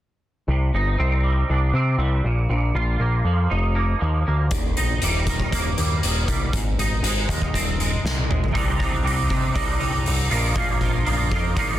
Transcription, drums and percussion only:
4.51 kick, closed hi-hat
4.77 closed hi-hat
5.02 closed hi-hat
5.27 kick, closed hi-hat
5.40 kick
5.52 kick, closed hi-hat
5.78 closed hi-hat
6.03 closed hi-hat
6.28 kick, closed hi-hat
6.53 kick, closed hi-hat
6.79 closed hi-hat
7.04 closed hi-hat
7.29 kick, closed hi-hat
7.42 kick
7.54 kick, closed hi-hat
7.80 closed hi-hat
8.06 snare
8.18 high tom
8.31 mid tom
8.44 floor tom
8.55 kick, open hi-hat
8.80 kick, open hi-hat
9.07 open hi-hat
9.30 kick, open hi-hat
9.56 kick, open hi-hat
9.81 open hi-hat
10.06 open hi-hat
10.31 open hi-hat
10.56 kick, open hi-hat
10.81 kick, open hi-hat
11.06 open hi-hat
11.32 kick, open hi-hat
11.57 kick, open hi-hat

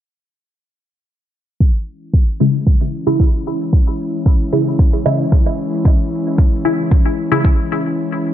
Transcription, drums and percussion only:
1.60 kick
2.14 kick
2.67 kick
3.20 kick
3.73 kick
4.26 kick
4.79 kick
5.32 kick
5.85 kick
6.38 kick
6.91 kick
7.45 kick

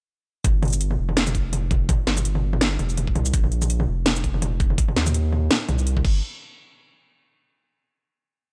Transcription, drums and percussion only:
0.44 kick, closed hi-hat, mid tom
0.63 closed hi-hat, mid tom
0.65 closed hi-hat
0.68 closed hi-hat
0.70 closed hi-hat, shaker
0.81 closed hi-hat
0.91 mid tom
1.09 mid tom
1.17 snare, closed hi-hat
1.27 mid tom, shaker
1.35 kick, closed hi-hat
1.53 closed hi-hat, mid tom
1.71 kick, closed hi-hat, mid tom
1.89 kick, closed hi-hat, mid tom
2.07 snare, closed hi-hat
2.17 mid tom, shaker
2.25 closed hi-hat
2.35 mid tom
2.53 mid tom
2.61 snare, closed hi-hat
2.79 closed hi-hat, mid tom
2.89 shaker
2.97 closed hi-hat, mid tom
3.07 kick
3.16 closed hi-hat, mid tom
3.26 shaker
3.34 kick, closed hi-hat
3.44 mid tom
3.52 closed hi-hat
3.62 mid tom, shaker
3.70 closed hi-hat
3.80 mid tom
4.06 snare, closed hi-hat, mid tom
4.16 shaker
4.24 kick, closed hi-hat
4.34 mid tom
4.42 closed hi-hat, mid tom
4.60 kick, closed hi-hat
4.70 mid tom
4.78 kick, closed hi-hat
4.88 mid tom
4.96 snare, closed hi-hat
5.06 mid tom, shaker
5.14 closed hi-hat
5.32 mid tom
5.51 snare, closed hi-hat, mid tom
5.69 closed hi-hat, mid tom
5.79 shaker
5.87 closed hi-hat
5.97 kick, mid tom
6.05 kick, crash

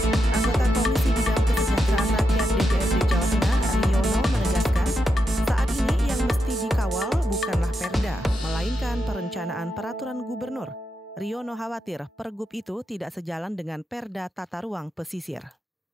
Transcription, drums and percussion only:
0.03 closed hi-hat
0.13 kick, snare, closed hi-hat, high woodblock
0.23 closed hi-hat
0.34 open hi-hat
0.44 closed hi-hat, high woodblock
0.54 kick, closed hi-hat
0.65 closed hi-hat
0.75 open hi-hat
0.85 closed hi-hat, high woodblock
0.95 kick, snare, closed hi-hat
1.06 closed hi-hat
1.16 open hi-hat
1.26 closed hi-hat, high woodblock
1.37 kick, closed hi-hat
1.47 closed hi-hat
1.57 open hi-hat, high woodblock
1.67 closed hi-hat
1.78 kick, snare, closed hi-hat
1.88 closed hi-hat
1.98 open hi-hat, high woodblock
2.09 closed hi-hat
2.19 kick, closed hi-hat
2.29 snare, closed hi-hat
2.39 open hi-hat, high woodblock
2.50 closed hi-hat
2.60 kick, snare, closed hi-hat
2.70 closed hi-hat, high woodblock
2.80 open hi-hat
2.91 closed hi-hat
3.01 kick, closed hi-hat
3.11 snare, closed hi-hat, high woodblock
3.21 open hi-hat
3.32 closed hi-hat
3.42 kick, snare, closed hi-hat
3.52 closed hi-hat, high woodblock
3.63 open hi-hat
3.73 closed hi-hat
3.83 kick, closed hi-hat, high woodblock
3.93 closed hi-hat
4.04 open hi-hat
4.14 closed hi-hat
4.24 kick, snare, closed hi-hat, high woodblock
4.34 closed hi-hat
4.45 closed hi-hat, open hi-hat
4.50 closed hi-hat
4.55 closed hi-hat
4.60 closed hi-hat
4.65 kick
4.76 closed hi-hat, high woodblock
4.86 open hi-hat
4.96 closed hi-hat
5.06 kick, closed hi-hat
5.17 closed hi-hat, high woodblock
5.27 open hi-hat
5.37 closed hi-hat
5.47 kick, closed hi-hat
5.58 closed hi-hat, high woodblock
5.68 open hi-hat
5.78 closed hi-hat
5.89 kick, closed hi-hat, high woodblock
5.99 closed hi-hat
6.09 open hi-hat
6.19 closed hi-hat
6.30 kick, closed hi-hat, high woodblock
6.40 closed hi-hat
6.50 open hi-hat
6.61 closed hi-hat
6.71 kick, closed hi-hat, high woodblock
6.81 closed hi-hat
6.91 open hi-hat
7.02 closed hi-hat, high woodblock
7.12 kick, closed hi-hat
7.22 closed hi-hat
7.32 open hi-hat
7.43 closed hi-hat, high woodblock
7.53 kick, closed hi-hat
7.63 closed hi-hat
7.74 open hi-hat
7.84 closed hi-hat, high woodblock
7.94 kick, snare
8.25 kick, crash

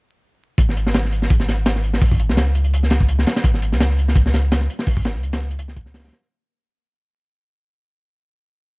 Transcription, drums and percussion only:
0.58 kick, closed hi-hat
0.69 snare
0.77 closed hi-hat
0.87 snare
0.94 snare, closed hi-hat
1.05 snare
1.12 closed hi-hat
1.22 snare
1.30 kick, closed hi-hat
1.40 snare
1.48 snare, closed hi-hat
1.66 snare, closed hi-hat
1.75 snare
1.84 closed hi-hat
1.93 snare
2.02 kick, open hi-hat
2.12 kick
2.20 closed hi-hat
2.29 snare
2.37 snare, closed hi-hat
2.47 snare
2.55 closed hi-hat
2.64 closed hi-hat
2.74 closed hi-hat
2.83 snare
2.90 snare, closed hi-hat
3.00 kick
3.08 closed hi-hat
3.19 snare
3.27 snare, closed hi-hat
3.36 snare, closed hi-hat
3.44 kick, closed hi-hat
3.54 snare
3.62 closed hi-hat
3.72 snare
3.80 snare, closed hi-hat
3.90 snare
3.98 closed hi-hat
4.08 snare
4.16 kick, closed hi-hat
4.26 snare
4.34 snare, closed hi-hat
4.52 snare, closed hi-hat
4.61 snare
4.70 closed hi-hat
4.79 snare
4.87 kick, open hi-hat
4.97 kick
5.05 snare, closed hi-hat
5.15 snare
5.23 closed hi-hat
5.33 snare, closed hi-hat
5.41 snare
5.51 closed hi-hat
5.59 closed hi-hat
5.68 snare
5.76 kick, closed hi-hat
5.86 snare
5.94 snare, closed hi-hat
6.00 snare, closed hi-hat
6.04 snare, closed hi-hat
6.08 snare, closed hi-hat
6.12 snare, closed hi-hat
6.21 snare

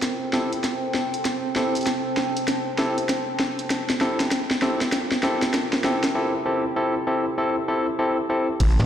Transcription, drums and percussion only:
0.02 snare, closed hi-hat
0.33 snare
0.53 closed hi-hat
0.64 snare, closed hi-hat
0.94 snare
1.14 closed hi-hat
1.25 snare, closed hi-hat
1.56 snare
1.75 closed hi-hat
1.77 closed hi-hat
1.81 closed hi-hat
1.83 closed hi-hat
1.85 snare, closed hi-hat
1.87 closed hi-hat
2.17 snare
2.37 closed hi-hat
2.48 snare, closed hi-hat
2.78 snare
2.98 closed hi-hat
3.09 snare, closed hi-hat
3.40 snare
3.59 closed hi-hat
3.70 snare, closed hi-hat
3.90 snare, closed hi-hat
4.01 snare
4.20 snare, closed hi-hat
4.31 snare, closed hi-hat
4.51 snare
4.62 snare
4.81 snare, closed hi-hat
4.92 snare, closed hi-hat
5.12 snare
5.23 snare
5.42 snare, closed hi-hat
5.54 snare, closed hi-hat
5.73 snare
5.84 snare
6.04 snare, closed hi-hat
8.60 kick, closed hi-hat, crash
8.80 snare, closed hi-hat

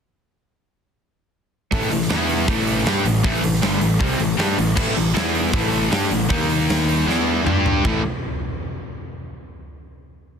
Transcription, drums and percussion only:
1.72 kick, open hi-hat
1.91 open hi-hat
2.01 snare
2.10 snare, open hi-hat
2.29 open hi-hat
2.48 kick, open hi-hat
2.67 open hi-hat
2.86 snare, open hi-hat
3.06 open hi-hat
3.24 kick, open hi-hat
3.44 open hi-hat
3.54 snare
3.62 snare, open hi-hat
3.81 open hi-hat
4.01 kick, open hi-hat
4.19 open hi-hat
4.39 snare, open hi-hat
4.59 open hi-hat
4.77 kick, crash
4.97 open hi-hat
5.16 snare, open hi-hat
5.35 open hi-hat
5.53 kick, open hi-hat
5.73 open hi-hat
5.92 snare, open hi-hat
6.11 open hi-hat
6.30 kick, open hi-hat
6.50 open hi-hat
6.61 snare
6.70 snare, open hi-hat
6.89 open hi-hat
7.09 snare
7.47 mid tom
7.66 floor tom
7.85 kick

